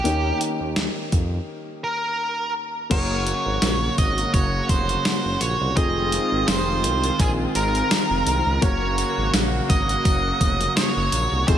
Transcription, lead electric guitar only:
0.00 0.37 G4 medium
1.84 2.51 A#4 medium
2.91 3.94 C#5 loud
3.98 4.33 D#5 medium
4.34 4.69 C#5 loud
4.70 5.41 C5 medium
5.41 5.74 C#5 medium
5.77 6.48 D#5 loud
6.48 7.22 C5 medium
7.20 7.30 G#4 medium
7.56 8.62 A#4 medium
8.63 9.30 C#5 medium
9.70 10.73 D#5 loud
10.77 11.48 C#5 medium
11.48 11.57 C5 medium

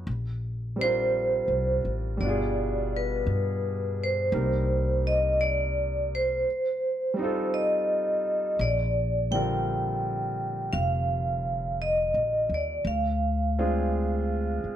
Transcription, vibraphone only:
0.81 1.82 C5 medium
2.21 2.94 D5 medium
2.97 4.04 B4 medium
4.04 5.09 C5 medium
5.07 5.41 D#5 medium
5.41 6.08 D5 medium
6.15 7.51 C5 medium
7.54 8.64 D#5 medium
8.61 9.35 D5 medium
9.32 10.77 G5 medium
10.73 11.75 F5 medium
11.82 12.49 D#5 medium
12.54 12.88 D5 medium
12.87 14.61 F5 medium

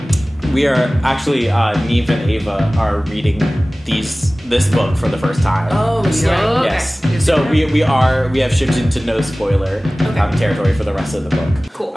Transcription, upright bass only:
0.10 0.39 D2 medium
0.43 1.23 D2 medium
1.42 1.57 G2 medium
1.75 1.90 D2 loud
2.41 2.56 D2 medium
2.58 2.72 A1 medium
2.73 3.03 D2 medium
3.07 4.23 D2 medium
4.23 4.52 C2 medium
4.56 4.70 G2 medium
4.72 5.01 A1 medium
5.05 5.20 D2 medium
5.38 5.67 A1 medium
5.71 6.51 A1 medium
6.69 6.85 C2 medium
7.03 7.18 A1 medium
7.68 7.84 A1 medium
7.86 7.99 A2 medium
8.01 8.30 A1 medium
8.34 9.50 A1 medium
9.50 9.79 G1 medium
9.84 9.97 C2 medium
9.99 10.28 E1 medium
10.32 10.47 A1 medium
10.65 10.94 D2 medium
10.98 11.68 D2 medium

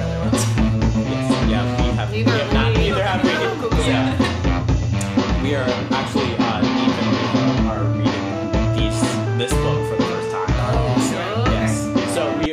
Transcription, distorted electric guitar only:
0.00 0.21 E3 loud
0.22 0.32 A2 medium
0.33 0.53 A2 medium
0.57 0.68 A2 loud
0.70 0.81 A2 medium
0.82 0.94 A2 medium
0.95 1.06 A2 medium
1.06 1.42 C3 loud
1.43 1.54 A2 loud
1.56 1.91 B2 medium
1.92 muted distorted electric guitar stroke medium
2.15 2.34 A2 medium
2.38 muted distorted electric guitar stroke medium
2.52 2.62 A2 loud
2.63 2.75 A2 medium
2.75 2.86 E3 loud
2.88 muted distorted electric guitar stroke medium
3.13 muted distorted electric guitar stroke medium
3.62 muted distorted electric guitar stroke medium
3.74 3.84 F2 loud
3.86 4.08 C3 loud
4.09 4.20 F2 medium
4.21 4.40 F2 medium
4.46 4.56 F2 loud
4.60 4.70 F2 medium
4.71 4.81 F2 medium
4.82 4.92 F2 medium
4.92 5.28 G2 loud
5.30 5.40 F2 loud
5.43 5.77 G2 medium
5.80 muted distorted electric guitar stroke medium
6.03 6.21 F2 medium
6.25 muted distorted electric guitar stroke medium
6.38 6.49 F2 loud
6.50 6.62 F2 medium
6.62 6.85 C3 loud
6.85 6.96 F2 loud
6.97 7.08 A2 medium
7.09 7.33 G2 loud
7.32 7.56 C3 medium
7.58 7.68 A2 medium
7.69 7.89 A2 medium
7.94 8.06 A2 medium
8.06 8.41 G2 loud
8.43 muted distorted electric guitar stroke medium
8.53 8.65 A2 loud
8.66 muted distorted electric guitar stroke medium
9.03 9.14 B2 loud
9.15 9.34 A2 medium
9.52 9.75 D3 medium
9.77 muted distorted electric guitar stroke medium
10.00 10.11 F3 loud
10.48 10.96 B2 medium
10.98 11.09 C3 loud
11.10 muted distorted electric guitar stroke medium
11.35 11.46 A2 medium
11.48 11.58 A2 loud
11.60 11.78 A2 medium
11.84 11.95 A2 medium
11.96 12.31 G2 loud
12.32 muted distorted electric guitar stroke medium
12.42 12.46 A2 medium

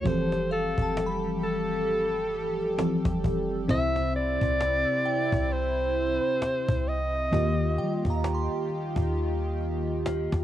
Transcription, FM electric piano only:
0.04 2.74 E3 medium
0.04 2.74 F3 medium
0.04 2.74 C4 medium
0.04 2.75 G4 medium
0.04 2.75 A4 medium
2.78 3.69 E3 medium
2.78 3.69 F3 medium
2.78 3.67 C4 medium
2.78 3.70 G4 medium
2.78 3.70 A4 medium
3.68 7.28 C3 medium
3.68 7.28 C4 medium
3.68 7.29 E4 medium
3.68 7.29 C5 medium
7.31 10.44 D#3 medium
7.31 10.44 A#3 medium
7.31 10.44 F4 medium
7.31 10.44 G4 medium
7.31 10.44 D#5 medium

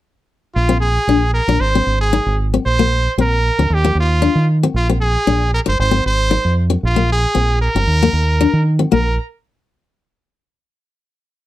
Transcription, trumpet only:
0.55 0.80 F4 medium
0.80 1.30 G#4 medium
1.34 1.62 A#4 medium
1.61 2.00 C5 loud
2.01 2.36 G#4 medium
2.66 3.14 C5 loud
3.21 3.76 A#4 loud
3.74 3.98 G4 medium
4.00 4.47 F4 medium
4.76 4.88 F4 medium
5.01 5.49 G#4 medium
5.54 5.60 A#4 medium
5.68 5.79 C5 medium
5.80 6.04 C5 medium
6.06 6.54 C5 medium
6.86 7.09 F4 medium
7.12 7.59 G#4 medium
7.62 8.62 A#4 loud
8.92 9.17 A#4 medium

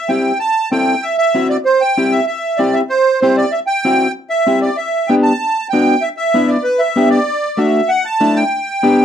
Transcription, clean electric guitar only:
0.09 0.31 C4 medium
0.09 0.32 E4 medium
0.09 0.32 G4 medium
0.72 0.94 C4 medium
0.72 0.94 E4 medium
0.72 0.94 A4 medium
1.35 1.57 C4 medium
1.35 1.57 E4 medium
1.35 1.57 F#4 medium
1.97 2.19 C4 medium
1.97 2.19 E4 medium
1.97 2.20 G4 medium
2.59 2.81 C4 medium
2.59 2.81 E4 medium
2.59 2.82 G4 medium
3.22 3.44 C4 medium
3.22 3.44 E4 medium
3.22 3.45 G4 medium
3.85 4.07 C4 medium
3.85 4.07 E4 medium
3.85 4.07 F#4 medium
4.47 4.69 C4 medium
4.47 4.69 E4 medium
4.47 4.69 G4 medium
5.09 5.31 B3 medium
5.09 5.32 D4 medium
5.09 5.32 G4 medium
5.73 5.94 B3 medium
5.73 5.95 D4 medium
5.73 5.95 F#4 medium
6.34 6.56 B3 medium
6.34 6.56 D4 medium
6.34 6.57 E4 medium
6.96 7.18 B3 medium
6.96 7.18 D4 medium
6.96 7.19 G4 medium
7.57 7.80 A3 medium
7.57 7.80 D4 medium
7.57 7.81 F#4 medium
8.21 8.43 A3 medium
8.21 8.43 D4 medium
8.21 8.43 E4 medium
8.83 9.05 B3 medium
8.83 9.05 D4 medium
8.83 9.05 G4 loud

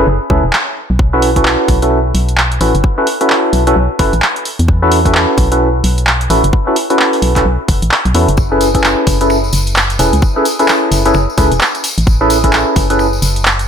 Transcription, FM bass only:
0.07 0.19 F#1 loud
0.30 0.42 C#2 medium
0.44 0.52 E1 medium
0.90 1.57 B1 medium
1.68 2.13 B1 loud
2.15 2.59 B1 medium
2.61 2.73 A1 medium
2.75 2.83 F#1 medium
3.53 3.74 B1 loud
3.76 3.89 B1 loud
3.99 4.12 F#1 medium
4.13 4.21 A1 medium
4.59 5.26 E2 medium
5.38 5.82 B1 loud
5.84 6.28 B1 medium
6.30 6.42 A1 medium
6.44 6.52 F#1 medium
7.22 7.43 B1 medium
7.45 7.58 B1 loud
7.68 7.81 F#1 medium
7.82 7.91 A1 medium
8.05 8.14 B1 medium
8.15 8.27 E2 medium
8.29 8.95 F#1 medium
9.07 9.51 F#1 loud
9.53 9.98 F#1 medium
9.99 10.12 E1 medium
10.13 10.21 C#2 medium
10.92 11.13 F#1 loud
11.15 11.27 F#1 loud
11.38 11.50 C#2 medium
11.52 11.60 E1 medium
11.98 12.65 A1 loud
12.76 13.21 F#1 loud
13.22 13.67 F#1 medium

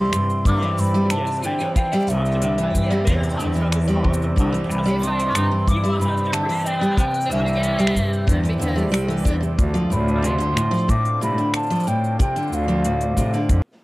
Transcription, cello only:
0.13 0.25 G2 medium
0.45 0.57 G2 medium
0.78 0.90 G2 medium
2.09 2.66 C2 medium
2.75 2.86 G2 medium
3.07 3.30 E2 medium
3.41 4.30 E2 medium
4.37 4.60 C2 loud
4.69 5.27 C2 medium
5.34 5.46 G2 medium
5.67 5.79 G2 medium
5.99 6.11 G2 medium
7.30 7.88 C2 medium
7.96 8.07 G2 medium
8.28 8.51 E2 medium
8.60 8.94 E2 medium
8.93 9.27 C2 medium
9.26 9.37 E2 medium
9.59 9.82 D2 medium
9.91 10.49 D2 medium
10.56 10.68 A2 medium
10.89 11.01 A2 medium
11.21 11.33 A2 medium
12.51 13.10 D2 medium
13.17 13.29 A2 medium
13.50 13.62 F2 medium

